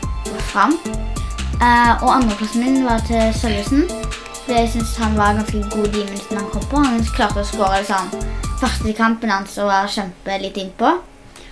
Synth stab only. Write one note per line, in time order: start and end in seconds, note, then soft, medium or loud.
0.25 0.38 A3 medium
0.25 0.38 G4 medium
0.25 0.38 E5 loud
0.85 1.00 A3 medium
0.85 1.00 G4 medium
0.85 1.00 E5 loud
2.07 2.25 C4 medium
2.07 2.25 F4 medium
2.07 2.25 E5 medium
2.67 2.82 C4 medium
2.67 2.82 F4 medium
2.67 2.82 E5 loud
3.89 4.02 A#3 medium
3.89 4.02 A4 medium
3.89 4.02 E5 loud
4.49 4.64 A#3 medium
4.49 4.64 A4 medium
4.49 4.64 E5 loud
5.71 5.89 A#3 medium
5.71 5.89 A4 medium
5.71 5.89 E5 medium
6.31 6.45 A#3 medium
6.31 6.45 A4 medium
6.31 6.45 E5 loud
7.53 7.66 A3 medium
7.53 7.66 G4 medium
7.53 7.66 E5 loud
8.12 8.27 A3 medium
8.12 8.27 G4 medium
8.12 8.27 E5 loud